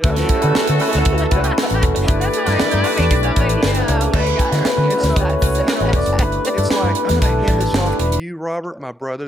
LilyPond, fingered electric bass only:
\new Staff \with { instrumentName = "Fingered electric bass" } { \clef bass \time 4/4 \key d \major \tempo 4 = 117 d,8 r16 d16 r16 d16 r16 d,16 d,8 cis,8 r16 a,,16 e,,16 fis,,16 | g,,8 r16 g,16 r16 g,16 r16 e,16 b,,8 a,,8 g,,8 cis,8 | d,8 r16 d16 r16 d16 r16 d,16 d,8 cis,8 r16 a,,16 e,,16 fis,,16 | g,,8 r16 g,16 r16 g,16 r16 e,16 b,,8 a,,8 g,,8 e,,8 | }